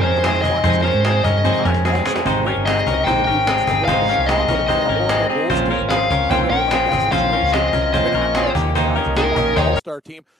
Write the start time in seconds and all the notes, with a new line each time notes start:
0.01 F2 C4 C#4 G#4 A#4 C5, cajon slap
0.05 D#3 G#3
0.24 D#3 G#3 C4 G#4, cajon slap
0.42 D#3 G#3 C4 G#4 D#5, cajon bass
0.64 F2 C3 D#3 G#3 C4 D#4 G#4 C5, cajon bass
0.82 D#3 G#3 C4 C#4 G#4 A#4 C5, cajon slap
0.94 G#2
1.03 D#3 G#3 C4 G#4, cajon slap
1.24 G2 D#3 G#3 C4 C#4 G#4 A#4 D#5, cajon bass, cajon slap
1.44 F2 C3 D#3 G#3 C4 D#4 G#4 C5, cajon bass, cajon slap
1.55 cajon slap
1.64 F2 D#3 G#3 C4 C#4 G#4 A#4, cajon slap
1.74 cajon slap
1.84 D#3 G#3 C4 G#4, cajon slap
1.95 cajon slap
2.05 D#3 G#3 C4 G#4, cajon slap
2.16 cajon slap
2.25 G#1 G#3 C4 D#4 G4 C5, cajon bass
2.46 C4 C#4 D#4 G4 A#4, cajon slap
2.56 G1
2.66 G#3 C4 D#4 G4 G#4 D#5, cajon slap
2.86 C2 C4 C#4 D#4 G4 A#4, cajon bass
3.04 A#1 G#3 C4 D#4 G4 C5 G5, cajon bass
3.25 G#1 C4 C#4 D#4 G4 A#4 G5, cajon slap
3.47 G#3 C4 D#4 G4 G#4, cajon slap
3.67 G1 C4 D#4 G4 G#4, cajon bass
3.85 G#1 G#3 C5 F5, cajon bass
3.89 C4 D#4 G4
4.07 C4 C#4 D#4 G4 A#4, cajon slap
4.18 C2
4.26 G#3 C4 G#4 D#5, cajon slap
4.31 D#4 G4
4.48 A#1 C4 C#4 D#4 G4 A#4, cajon bass
4.67 G#3 C4 D#4 G4 C5 D#5, cajon bass
4.89 G#1 C4 C#4 D#4 G4 A#4, cajon slap
5.09 G#3 C4 D#4 G4 G#4, cajon slap
5.29 C4 D#4 G4 G#4, cajon slap
5.50 A#1 A#2 F3 C4 C#4 F4 C5, cajon bass
5.70 C4 C#4 F4 A#4, cajon slap
5.80 G#1
5.90 F3 C4 C#4 F4 G#4 F5, cajon slap
6.10 C#2 C4 C#4 F4 A#4, cajon bass
6.30 C2 A#2 F3 C4 C#4 F4 C5 G5, cajon bass
6.50 A#1 C4 C#4 F4 A#4 G5, cajon slap
6.71 F3 C4 C#4 F4 G#4, cajon slap
6.91 G#1 C4 C#4 F4 G#4, cajon bass
7.11 A#1 A#2 F3 C4 C#4 F4 C5 F5, cajon bass
7.32 C4 C#4 F4 A#4, cajon slap
7.42 C#2
7.53 F3 C4 C#4 F4 G#4 D#5, cajon slap
7.73 C2 C4 C#4 F4 A#4, cajon bass, cajon slap
7.93 A#2 F3 C4 C#4 F4 C5 D#5, cajon bass
8.14 A#1 C4 C#4 F4 A#4, cajon slap
8.35 F3 C4 C#4 F4 G#4, cajon slap
8.55 D#2 A#3 D#4 G4, cajon bass
8.74 D#3 A#3 D#4 G4 A#4 C5 D#5 G5 D#6, cajon bass
8.96 A#3 C#4 D#4 G4 A#4, cajon slap
9.06 C2
9.16 D#3 A#3 D#4 G4 G#4 A#4, cajon slap
9.36 A#1 A#3 C#4 D#4 G4 A#4, cajon bass
9.56 D#2 D#3 A#3 D#4 G4 C5 C#5, cajon bass
9.76 C#2 D#4, cajon slap